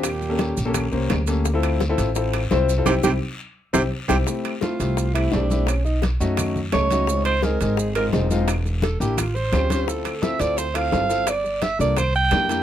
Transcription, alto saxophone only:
X:1
M:4/4
L:1/8
Q:1/4=171
K:F
V:1 name="Alto saxophone"
G4 z4 | z8 | G G z3 G z G | z2 F3 E D2 |
^C ^D z4 ^c2- | ^c =c B2 _A B z2 | z2 A G ^E ^B3 | A2 e d c f3 |
d2 e d c g3 |]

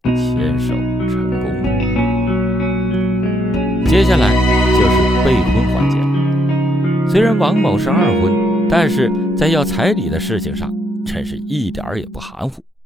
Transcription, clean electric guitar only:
X:1
M:6/8
L:1/16
Q:3/8=60
K:F#
V:1 name="Clean electric guitar"
[B,,D]2 F,2 D2 F,2 B,2 C D | [A,,C]2 F,2 C2 F,2 G,2 C2 | [B,,D]2 F,2 D2 F,2 B,2 D2 | [C,D]2 E,2 D2 E,2 G,2 D2 |
[F,G,CEA]12- | [F,G,CEA]12 |]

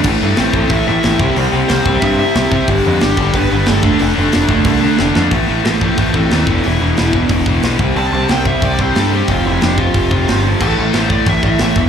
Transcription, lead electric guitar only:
X:1
M:4/4
L:1/8
Q:1/4=182
K:Am
V:1 name="Lead electric guitar"
z2 [Cc]2 [Ee] [Ee]3 | z2 [Cc]2 [Ee] [Ee]3 | z2 [G,G]2 [B,B] [B,B] [A,A]2 | [A,A]6 z2 |
z2 [Ac] [Ac] [Ac] [CA] [CA] [EA] | E4 z4 | a2 g e d c A G | F E D F4 z |
A2 c d e e3 |]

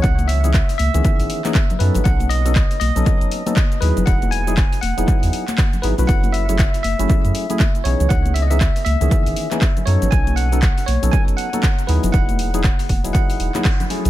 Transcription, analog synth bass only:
X:1
M:4/4
L:1/16
Q:"Swing 16ths" 1/4=119
K:C#m
V:1 name="Analog synth bass" clef=bass
C,,4 z2 C,, C,, z G,,, z4 F,, G,,, | B,,,4 z2 B,,, B,,, z F,,, z4 D,, F,,, | E,,,4 z2 E,,, E,,, z E,, z4 G,,, B,,, | F,,,4 z2 F,,, F,,, z F,, z4 B,,, C,, |
C,,4 z2 C,, C,, z G,,, z4 F,, G,,, | B,,,4 z2 B,,, B,,, z F,,, z4 D,, F,,, | E,,,4 z2 E,,, E,,, z2 E,,, z4 B,,, |]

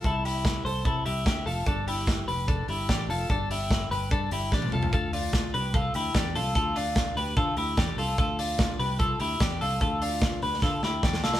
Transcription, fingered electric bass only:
X:1
M:4/4
L:1/8
Q:1/4=147
K:Gmix
V:1 name="Fingered electric bass" clef=bass
C,,3 C,, C, C,, D,, F,,, | G,,,3 F,,,2 G,,, A,,, F,,, | G,,,3 G,,, G,, G,,, A,,, C,, | D,,3 C,,2 D,, E,, C,, |
D,,3 D,, D, D,, E,, C,, | D,,3 C,,2 D,, E,, C,, | D,,3 D,, D, D,, E,, C,, |]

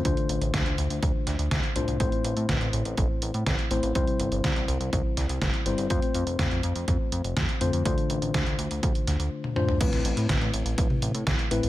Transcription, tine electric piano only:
X:1
M:4/4
L:1/8
Q:1/4=123
K:Am
V:1 name="Tine electric piano"
[D,A,DFc]6- [D,A,DFc] [A,,A,DFc] | [A,,A,CEc]6- [A,,A,CEc] [A,CEc] | [C,G,CEc]6- [C,G,CEc] [G,CEc] | [A,CFc]6- [A,CFc] [D,A,CFc] |
[D,A,DFc]6- [D,A,DFc] [A,,A,DFc] | [A,,A,CEB]6- [A,,A,CEB] [A,,A,CEB] |]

